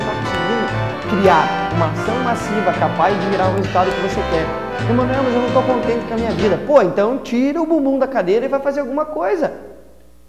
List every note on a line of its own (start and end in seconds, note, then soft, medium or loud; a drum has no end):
0.00 0.12 C2 loud
0.00 0.18 C3 medium
0.00 0.23 D3 medium
0.00 1.01 D3 medium
0.00 0.18 F#3 loud
0.00 1.01 F#3 medium
0.00 0.18 A3 medium
0.00 1.01 A3 medium
0.00 0.23 A3 medium
0.00 0.23 C4 medium
0.00 1.01 D4 medium
0.00 0.18 F#4 loud
0.00 0.24 F#4 medium
0.00 0.18 C5 medium
0.00 0.19 D5 loud
0.00 0.19 A5 loud
0.12 0.22 A1 medium
0.12 snare soft
0.21 0.32 F#1 medium
0.21 0.67 F#3 loud
0.21 0.69 B3 medium
0.21 0.68 C4 loud
0.21 0.69 A4 loud
0.21 0.69 D5 loud
0.21 0.69 F#5 loud
0.21 0.69 B5 loud
0.21 snare medium
0.21 ride medium
0.33 0.67 B1 medium
0.33 0.58 D3 medium
0.33 0.58 A3 medium
0.33 0.58 C4 medium
0.33 ride medium
0.37 0.59 F#4 medium
0.68 0.88 A1 medium
0.68 0.89 C3 medium
0.68 0.92 D3 medium
0.68 0.89 F#3 medium
0.68 0.89 A3 loud
0.68 0.93 A3 medium
0.68 0.92 C4 medium
0.68 0.93 F#4 medium
0.68 0.90 F#4 medium
0.68 0.90 C5 loud
0.68 0.90 D5 loud
0.68 0.90 A5 loud
0.68 hi-hat pedal medium
0.68 ride medium
0.89 1.04 F#3 medium
0.89 1.04 A3 medium
0.89 1.04 C4 medium
0.89 1.02 D4 medium
0.89 1.04 F#4 medium
0.89 1.04 A4 medium
0.89 1.04 D5 medium
0.89 muted upright bass stroke soft
0.89 ride medium
1.02 1.36 G1 medium
1.02 1.26 G2 soft
1.02 3.74 D3 medium
1.02 1.27 F3 medium
1.02 2.38 G3 medium
1.02 1.22 B3 medium
1.02 3.74 B3 medium
1.02 1.27 B3 soft
1.02 1.22 D4 medium
1.02 1.27 D4 medium
1.02 1.25 D4 loud
1.02 2.38 F4 medium
1.02 1.23 F4 medium
1.02 1.24 G4 medium
1.02 1.25 B4 medium
1.02 ride medium
1.06 1.25 F5 loud
1.23 1.67 B3 medium
1.23 1.68 D4 medium
1.23 1.67 G4 medium
1.23 kick loud
1.23 crash loud
1.28 1.70 F4 loud
1.28 1.70 B4 medium
1.28 1.70 D5 medium
1.28 1.70 G5 loud
1.37 1.70 D2 medium
1.37 1.61 G2 medium
1.37 1.62 F3 medium
1.37 1.62 B3 medium
1.37 1.62 D4 medium
1.37 hi-hat pedal medium
1.58 ride medium
1.71 1.95 G2 medium
1.71 2.04 A2 medium
1.71 1.96 F3 medium
1.71 1.96 B3 medium
1.71 1.82 E4 medium
1.71 ride medium
1.75 1.84 C4 medium
1.75 1.96 D4 medium
1.75 1.84 F4 medium
1.75 1.84 A4 medium
1.75 1.84 E5 loud
1.94 2.06 B3 medium
1.94 2.05 D4 medium
1.94 2.06 D4 medium
1.94 2.05 F4 medium
1.94 2.06 G4 medium
1.94 2.07 B4 medium
1.94 2.06 F5 medium
2.05 2.38 G2 loud
2.05 2.29 G2 medium
2.05 2.30 F3 medium
2.05 2.27 B3 medium
2.05 2.30 B3 medium
2.05 2.27 D4 medium
2.05 2.27 G4 medium
2.05 2.27 D5 medium
2.05 2.27 G5 loud
2.05 hi-hat pedal medium
2.05 ride medium
2.09 2.30 D4 medium
2.09 2.28 F4 medium
2.09 2.28 B4 medium
2.27 2.41 E4 medium
2.27 2.41 F4 medium
2.27 2.42 A4 medium
2.27 2.42 E5 loud
2.27 ride medium
2.31 2.42 C4 medium
2.39 2.73 B2 medium
2.39 2.64 B2 soft
2.39 3.08 A3 medium
2.39 2.75 D4 medium
2.39 2.76 D4 medium
2.39 3.08 F4 medium
2.39 2.76 A4 medium
2.39 2.76 B4 medium
2.39 2.75 F5 medium
2.39 ride medium
2.43 2.65 F3 soft
2.43 2.76 A3 medium
2.43 2.65 A3 soft
2.43 2.65 D4 medium
2.43 2.76 F4 medium
2.73 2.94 A2 loud
2.73 2.98 B2 medium
2.73 2.98 F3 medium
2.73 2.98 A3 medium
2.73 2.97 A3 medium
2.73 2.98 D4 medium
2.73 hi-hat pedal medium
2.73 ride medium
2.78 2.97 D3 medium
2.78 2.98 F3 medium
2.78 2.98 F4 medium
2.78 2.97 B4 medium
2.78 2.97 D5 medium
2.78 2.98 A5 loud
2.96 3.61 B2 medium
2.96 3.62 D3 medium
2.96 3.62 G#3 medium
2.96 3.62 E4 medium
2.96 3.62 B4 medium
2.96 3.62 D5 medium
2.96 3.62 G#5 medium
2.96 muted upright bass stroke soft
2.96 ride medium
3.08 3.42 B2 loud
3.08 3.32 E3 medium
3.08 3.77 G#3 medium
3.08 3.33 B3 medium
3.08 3.77 E4 medium
3.08 snare medium
3.12 3.33 D4 medium
3.12 3.33 G#4 medium
3.19 snare medium
3.31 snare loud
3.42 3.76 G#2 loud
3.42 3.66 E3 medium
3.42 3.66 B3 medium
3.42 3.66 D4 medium
3.42 3.66 G#4 medium
3.42 snare medium
3.42 hi-hat pedal medium
3.64 kick medium
3.64 crash medium
3.77 3.89 E2 medium
3.77 4.09 E3 medium
3.77 4.09 G3 loud
3.77 4.00 A3 soft
3.77 4.00 C4 soft
3.77 4.10 C4 medium
3.77 4.11 C4 loud
3.77 4.01 G4 soft
3.77 4.01 B4 soft
3.81 4.11 G3 medium
3.81 4.11 E4 medium
3.81 4.11 B4 loud
3.89 3.98 C2 medium
3.99 4.09 A1 medium
4.09 4.44 C2 medium
4.09 4.33 E3 medium
4.09 4.33 G3 medium
4.09 4.34 A3 medium
4.09 4.34 C4 medium
4.09 4.33 C4 medium
4.09 4.35 G4 medium
4.09 4.35 B4 medium
4.09 hi-hat pedal medium
4.09 ride medium
4.14 4.35 G3 loud
4.14 4.35 B3 loud
4.14 4.35 E4 loud
4.14 4.35 C5 loud
4.32 4.66 E3 medium
4.32 4.44 A3 medium
4.32 4.66 A3 medium
4.32 4.45 C4 medium
4.32 4.45 E4 medium
4.32 4.45 G4 medium
4.32 4.45 B4 medium
4.32 snare loud
4.32 ride medium
4.36 4.66 C3 medium
4.36 4.67 G3 medium
4.36 4.66 C4 medium
4.36 4.66 E4 medium
4.36 4.67 A4 loud
4.44 4.78 B1 medium
4.44 4.68 A3 medium
4.44 4.69 C4 medium
4.44 4.69 G4 medium
4.44 4.70 B4 medium
4.69 4.78 E3 medium
4.69 4.79 G3 medium
4.69 4.81 G3 medium
4.69 4.79 B3 medium
4.69 4.81 C4 medium
4.69 4.81 E4 medium
4.69 4.81 B4 loud
4.79 5.13 A1 loud
4.79 5.00 E3 medium
4.79 5.00 G3 medium
4.79 4.99 A3 medium
4.79 5.03 A3 medium
4.79 5.00 B3 medium
4.79 4.99 C4 medium
4.79 5.03 C4 medium
4.79 4.99 E4 medium
4.79 4.99 G4 medium
4.79 5.03 G4 medium
4.79 5.04 B4 medium
4.79 5.01 B4 loud
4.79 5.00 D5 medium
4.79 snare soft
4.79 hi-hat pedal medium
4.79 ride medium
4.83 5.02 G3 medium
4.83 5.02 C4 medium
4.83 5.02 E4 medium
5.01 6.17 F#3 medium
5.01 6.19 A#3 medium
5.01 6.17 C4 medium
5.01 6.17 D#4 medium
5.01 6.19 D#4 medium
5.01 6.19 C5 loud
5.01 kick medium
5.01 ride medium
5.05 6.19 F#4 medium
5.13 5.47 G#1 medium
5.13 5.37 G#2 soft
5.13 5.37 F#3 soft
5.13 5.38 A#3 medium
5.13 5.38 C4 medium
5.13 ride medium
5.47 5.68 A#1 medium
5.47 5.71 G#2 medium
5.47 5.72 F#3 medium
5.47 5.72 A#3 medium
5.47 5.72 C4 medium
5.47 hi-hat pedal medium
5.47 ride medium
5.69 5.81 G#3 medium
5.69 5.81 C4 medium
5.69 5.82 D#4 medium
5.69 5.82 F#4 medium
5.69 5.82 A#4 medium
5.69 muted upright bass stroke soft
5.69 ride medium
5.82 6.16 D2 medium
5.82 6.06 G#2 medium
5.82 6.06 F#3 medium
5.82 6.06 A#3 medium
5.82 6.07 C4 medium
5.82 ride medium
6.17 6.38 D#2 medium
6.17 6.39 G#2 medium
6.17 6.38 F#3 medium
6.17 6.37 G#3 medium
6.17 6.39 A#3 medium
6.17 6.37 C4 medium
6.17 6.40 C4 medium
6.17 6.38 D#4 medium
6.17 6.37 F#4 medium
6.17 6.38 A#4 medium
6.17 hi-hat pedal medium
6.29 snare medium
6.39 6.51 G1 medium
6.39 6.51 G2 medium
6.39 6.51 D3 medium
6.39 6.52 F3 medium
6.39 6.49 G3 medium
6.39 6.50 G3 medium
6.39 6.49 B3 medium
6.39 6.51 B3 medium
6.39 6.52 B3 medium
6.39 6.51 D4 medium
6.39 6.51 F4 medium
6.39 6.50 F4 medium
6.39 6.52 F4 medium
6.39 6.51 A4 medium
6.39 6.50 A4 medium
6.39 6.52 B4 medium
6.39 6.52 D5 medium
6.39 6.52 G5 medium
6.39 kick loud
6.39 snare medium
6.39 crash medium